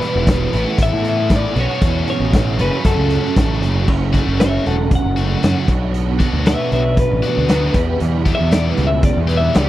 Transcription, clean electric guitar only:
0.00 0.82 B4 medium
0.83 1.07 E5 loud
1.09 1.33 E5 medium
1.36 1.60 D5 medium
1.60 2.09 C#5 medium
2.10 2.62 C#5 medium
2.61 2.86 B4 medium
2.86 3.59 A4 medium
4.40 4.66 C#5 medium
4.40 4.66 E5 medium
4.67 4.90 A4 medium
4.67 4.91 F#5 medium
4.95 5.94 F#5 medium
6.47 6.72 B4 medium
6.47 6.72 E5 medium
6.73 6.97 B4 medium
6.73 6.98 E5 medium
6.99 7.99 B4 loud
8.35 8.52 E5 medium
8.53 8.70 D5 medium
8.70 8.87 B4 medium
8.87 9.04 E5 medium
9.05 9.21 D5 medium
9.21 9.38 B4 medium
9.37 9.55 E5 medium
9.58 9.69 D5 medium

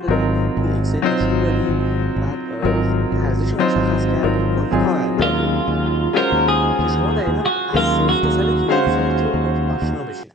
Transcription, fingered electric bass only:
0.08 0.48 G#1 medium
0.57 0.96 G#1 medium
1.21 1.60 G#1 medium
1.69 2.08 G#1 medium
2.16 2.27 G#1 medium
2.65 3.04 G#1 medium
3.12 3.51 G#1 medium
3.76 4.15 G#1 medium
4.24 4.63 G#1 medium
4.73 4.83 G#1 medium
5.19 5.58 D#2 medium
5.68 6.07 D#2 medium
6.32 6.71 D#2 medium
6.79 7.18 D#2 medium
7.27 7.38 D#2 medium
7.74 8.14 D#2 medium
8.23 8.62 D#2 medium
8.87 9.26 D#2 medium
9.34 9.73 D#2 medium
9.82 9.93 D#2 medium

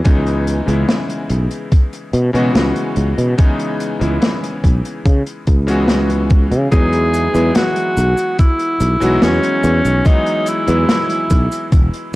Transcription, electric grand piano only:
0.04 0.63 C#3 medium
0.04 0.63 E3 medium
0.04 0.63 G#3 medium
0.04 0.63 B3 medium
0.04 0.63 D#4 medium
0.66 2.29 C#3 medium
0.66 2.29 E3 medium
0.66 2.30 G#3 medium
0.66 2.30 B3 medium
0.66 2.30 E4 medium
2.33 3.33 C#3 medium
2.33 3.33 E3 medium
2.33 3.34 G#3 medium
2.33 3.34 B3 medium
2.33 3.35 F#4 loud
3.38 3.96 C#3 medium
3.38 3.96 E3 medium
3.38 3.96 G#3 medium
3.38 3.97 B3 medium
3.38 3.97 D#4 medium
3.99 5.62 C#3 medium
3.99 5.63 E3 medium
3.99 5.63 G#3 medium
3.99 5.63 B3 medium
3.99 5.64 E4 medium
5.67 6.66 C#3 medium
5.67 6.67 E3 medium
5.67 6.67 G#3 medium
5.67 6.68 B3 medium
5.67 6.68 F#4 loud
6.71 7.29 E3 medium
6.71 7.30 F#3 medium
6.71 7.30 G#3 medium
6.71 7.30 B3 medium
6.71 7.30 D#4 medium
7.33 8.96 E3 medium
7.33 8.96 F#3 medium
7.33 8.96 G#3 medium
7.33 8.97 B3 medium
7.33 8.97 E4 medium
9.00 10.00 E3 medium
9.00 10.00 F#3 medium
9.00 10.01 G#3 medium
9.00 10.01 B3 medium
9.00 10.01 F#4 loud
10.05 10.63 E3 medium
10.05 10.63 F#3 medium
10.05 10.63 G#3 medium
10.05 10.63 B3 medium
10.05 10.64 D#4 medium
10.67 12.15 E3 medium
10.67 12.15 F#3 medium
10.67 12.15 G#3 medium
10.67 12.15 B3 medium
10.67 12.15 E4 medium

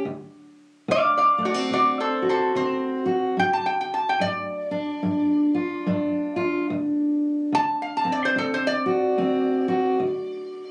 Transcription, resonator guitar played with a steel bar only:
0.91 1.16 D5 medium
0.91 1.17 F5 medium
1.18 1.43 D5 medium
1.18 1.45 F5 medium
1.45 1.71 F#4 medium
1.45 1.72 D5 medium
1.73 1.99 F#4 medium
1.73 2.00 D5 medium
2.00 2.26 A4 medium
2.00 2.27 C5 medium
2.29 2.54 A4 medium
2.29 2.55 C5 medium
2.56 3.04 C5 medium
3.39 3.53 G5 medium
3.53 3.65 A5 medium
3.66 3.80 G5 medium
3.81 3.89 G5 medium
3.94 4.10 A5 medium
4.09 4.20 G5 medium
4.21 5.83 D5 medium
7.55 7.81 A5 loud
7.82 8.03 F5 medium
7.97 8.05 A5 medium
8.12 8.26 D5 medium
8.25 8.36 C5 medium
8.38 8.53 A4 medium
8.54 8.64 C5 medium
8.67 10.71 D5 medium

